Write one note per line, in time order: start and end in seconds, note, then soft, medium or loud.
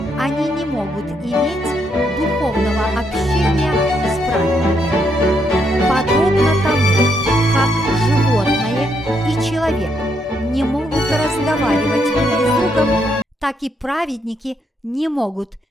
0.07 1.12 D2 medium
0.07 0.64 D3 medium
0.07 1.00 D4 medium
0.07 1.02 D5 medium
0.70 1.00 D3 medium
1.02 1.17 E3 medium
1.18 1.33 F#3 medium
1.31 1.86 D2 medium
1.31 1.42 F#3 medium
1.31 1.41 D4 medium
1.31 1.40 F#4 medium
1.31 1.89 F#4 medium
1.31 1.40 A4 medium
1.31 1.46 D5 loud
1.47 1.63 F#5 medium
1.61 1.72 F#3 medium
1.61 1.72 D4 medium
1.61 1.71 F#4 medium
1.61 1.71 A4 medium
1.61 1.77 E5 medium
1.77 1.93 F#5 medium
1.92 2.47 D2 medium
1.92 2.02 G3 medium
1.92 2.01 B3 medium
1.92 2.01 E4 medium
1.92 2.01 B4 medium
1.92 2.54 B4 medium
1.92 2.52 D5 medium
2.22 2.32 G3 medium
2.22 2.33 B3 medium
2.22 2.31 E4 medium
2.22 2.30 B4 medium
2.53 3.07 C#2 medium
2.53 2.62 G3 medium
2.53 2.62 E4 medium
2.53 2.62 A4 medium
2.53 2.83 A4 medium
2.53 3.12 E5 loud
2.84 2.92 G3 medium
2.84 2.92 E4 medium
2.84 2.92 G4 medium
2.84 2.92 A4 medium
3.11 3.66 C#2 medium
3.11 3.21 G3 medium
3.11 3.22 E4 medium
3.11 4.30 F#4 medium
3.11 3.22 A4 medium
3.11 3.18 F#5 medium
3.29 3.43 A5 loud
3.42 3.52 G3 medium
3.42 3.52 E4 medium
3.42 3.51 A4 medium
3.42 3.49 G5 loud
3.57 3.63 A5 loud
3.72 4.26 D2 medium
3.72 3.82 F#3 medium
3.72 3.82 F#4 medium
3.72 3.80 A4 medium
3.72 3.87 D5 loud
3.89 4.03 F#5 loud
4.03 4.11 F#3 medium
4.03 4.12 F#4 medium
4.03 4.11 A4 medium
4.03 4.18 E5 loud
4.17 4.32 F#5 loud
4.32 4.85 E2 loud
4.32 4.41 G3 medium
4.32 5.48 E4 medium
4.32 4.41 E4 medium
4.32 4.40 G4 medium
4.32 4.40 C#5 medium
4.32 4.77 C#5 loud
4.62 4.71 G3 medium
4.62 4.71 E4 medium
4.62 4.70 G4 medium
4.62 4.70 C#5 medium
4.78 4.92 E5 loud
4.91 5.44 D2 medium
4.91 5.00 F#3 medium
4.91 5.00 F#4 medium
4.91 5.00 A4 medium
4.91 5.50 D5 loud
4.91 4.99 D5 medium
5.20 5.28 F#3 medium
5.20 5.29 F#4 medium
5.20 5.28 A4 medium
5.20 5.28 D5 medium
5.49 6.02 D2 loud
5.49 5.59 F#3 medium
5.49 6.08 F#4 medium
5.49 5.59 F#4 medium
5.49 5.57 A4 medium
5.49 5.58 D5 medium
5.49 5.80 E5 loud
5.79 5.87 F#3 medium
5.79 5.88 F#4 medium
5.79 5.87 A4 medium
5.79 5.87 D5 medium
5.79 5.94 F#5 loud
5.95 6.00 A5 loud
6.08 6.61 G1 medium
6.08 6.17 B3 medium
6.08 6.67 G4 loud
6.08 6.17 G4 medium
6.08 6.16 B4 loud
6.08 6.16 D5 medium
6.08 6.16 B5 loud
6.37 6.46 B3 medium
6.37 6.46 G4 medium
6.37 6.46 B4 medium
6.37 6.46 D5 medium
6.37 6.66 C#6 loud
6.66 7.19 G1 loud
6.66 6.75 B3 medium
6.66 6.76 G4 medium
6.66 6.97 A4 loud
6.66 6.75 B4 medium
6.66 6.75 D5 medium
6.66 7.25 D6 loud
6.97 7.06 B3 medium
6.97 7.05 G4 medium
6.97 7.06 G4 medium
6.97 7.05 B4 medium
6.97 7.05 D5 medium
7.25 7.79 A1 loud
7.25 7.34 C#4 medium
7.25 7.34 E4 medium
7.25 7.85 E4 medium
7.25 7.34 A4 medium
7.25 7.85 C#6 loud
7.56 7.64 C#4 medium
7.56 7.64 E4 medium
7.56 7.64 A4 medium
7.85 8.39 A1 medium
7.85 7.94 C#4 medium
7.85 7.94 E4 medium
7.85 8.16 F#4 medium
7.85 7.94 A4 medium
7.85 8.45 A5 loud
8.15 8.23 C#4 medium
8.15 8.23 E4 medium
8.15 8.46 E4 medium
8.15 8.23 A4 medium
8.44 8.99 B1 medium
8.44 9.05 D4 medium
8.44 8.54 D4 medium
8.44 8.53 G4 medium
8.44 8.52 D5 medium
8.44 8.60 G5 loud
8.61 8.76 A5 medium
8.74 8.84 D4 medium
8.74 8.82 G4 medium
8.74 8.82 D5 medium
8.74 8.91 F#5 medium
8.91 9.06 G5 medium
9.05 9.61 A1 medium
9.05 9.15 A3 medium
9.05 9.67 E4 medium
9.05 9.15 E4 medium
9.05 9.13 A4 medium
9.05 9.13 C#5 medium
9.05 9.37 F#5 medium
9.36 9.44 A3 medium
9.36 9.44 E4 medium
9.36 9.44 A4 medium
9.36 9.44 C#5 medium
9.36 9.45 E5 medium
9.66 10.24 D2 medium
9.66 9.76 A3 medium
9.66 10.24 F#4 medium
9.66 9.76 F#4 medium
9.66 9.74 A4 medium
9.66 9.75 D5 medium
9.66 10.61 D5 medium
9.98 10.08 A3 soft
9.98 10.07 F#4 soft
9.98 10.06 A4 soft
9.98 10.06 D5 soft
10.29 10.86 D2 medium
10.29 10.38 A3 medium
10.29 10.38 F#4 soft
10.29 10.39 F#4 medium
10.29 10.38 A4 medium
10.29 10.37 D5 medium
10.60 10.70 A3 soft
10.60 10.70 F#4 medium
10.60 10.68 G4 medium
10.60 10.68 A4 medium
10.60 10.69 D5 medium
10.78 10.84 A4 medium
10.91 11.00 A1 medium
10.91 10.98 C#4 medium
10.91 11.22 F#4 medium
10.91 11.50 A4 medium
10.91 11.51 A4 medium
10.91 11.22 F#6 loud
11.08 11.15 A1 medium
11.08 11.14 C#4 medium
11.24 11.31 A1 medium
11.24 11.30 A3 medium
11.24 11.39 E4 medium
11.24 11.40 E6 medium
11.39 11.46 A1 medium
11.39 11.45 C#4 medium
11.39 12.15 D4 loud
11.39 12.14 D6 medium
11.54 11.61 G#1 loud
11.54 11.61 E4 medium
11.54 11.83 B4 medium
11.54 12.16 B4 medium
11.69 11.76 G#1 medium
11.69 11.76 E4 medium
11.84 11.91 G#1 medium
11.84 11.91 D4 medium
11.84 12.73 B4 loud
12.15 12.22 A1 medium
12.15 12.23 C#4 medium
12.15 12.21 E4 medium
12.15 13.22 C#5 medium
12.15 12.45 C#6 loud
12.30 12.36 A1 medium
12.30 12.37 E4 medium
12.44 12.51 A1 medium
12.44 12.60 B3 medium
12.44 12.50 C#4 medium
12.44 12.60 B5 medium
12.59 12.66 A1 medium
12.59 12.73 A3 medium
12.59 12.66 E4 medium
12.59 12.73 A5 medium
12.74 12.80 A1 medium
12.74 13.22 A3 medium
12.74 12.81 E4 medium
12.74 13.04 A4 medium
12.74 13.22 A5 loud
12.89 12.95 A1 medium
12.89 12.97 E4 medium
13.04 13.10 A1 medium
13.04 13.11 C#4 medium
13.04 13.22 C#5 medium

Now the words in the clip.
они не могут иметь духовного общения с праведниками. Подобно тому, как животное и человек не могут разговаривать друг с другом, так и праведники не могут